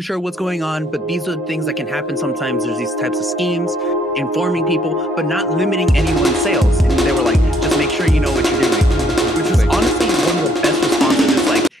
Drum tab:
HH |--------------------------------|--------------------------------|--------------------------------|--------------------------------|
SD |--------------------------------|--------------------------------|--------------------------------|--------------------------------|
BD |--------------------------------|--------------------------------|--------------------------------|--------------------------------|

HH |x---x---x---x---x---x---x---x---|x---x---x---x---x---o---x---x-x-|x---x---x---x---x---x-xxx-x-xxxx|x---x---x---x-x-x-x-x-x-x-x-x---|
SD |--o-o-o-o-o---o-------o-o-o---o-|------o-o-o---o-----o-o-o-o-o-o-|--o-o-o-o-o---o-----o-oo--o-oooo|o-o---o-o-o-o-o-o-o-o-o-o-o-o---|
BD |o---------------o---o-----------|o---------------o---------------|o---------------o---------------|--------------------------------|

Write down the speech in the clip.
sure what's going on, but these are the things that can happen. Sometimes there's these types of schemes." Informing people, but not limiting anyone's sales. And they were like, just make sure you know what you're doing, Mhm. which was Like, honestly one of the best responses. It's like